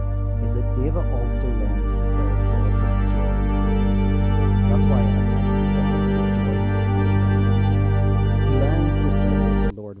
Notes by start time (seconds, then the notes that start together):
Already playing: G1 G2 A#3 D4 G4 D5
0.61 A4
7.60 A#4